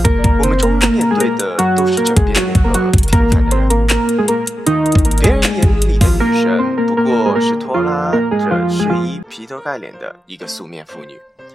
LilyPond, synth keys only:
\new Staff \with { instrumentName = "Synth keys" } { \time 4/4 \key ges \lydian \tempo 4 = 156 <bes bes'>4 <c' c''>8 <bes bes'>8 <bes bes'>8. <aes aes'>16 <bes bes'>8 r8 | <ges ges'>4 <bes bes'>8 <aes aes'>8 <ges ges'>8. <bes bes'>16 <ges ges'>8 r8 | <bes bes'>4 <c' c''>8 <bes bes'>8 <bes bes'>8. <aes aes'>16 <bes bes'>8 r8 | <ees ees'>4 <bes bes'>8 <aes aes'>2 <f f'>8 |
<bes bes'>4 <c' c''>8 <bes bes'>8 <bes bes'>8. <aes aes'>16 <bes bes'>8 r8 | <f f'>4 <bes bes'>8 <aes aes'>8 <f f'>8. <aes aes'>16 <f f'>8 r8 | }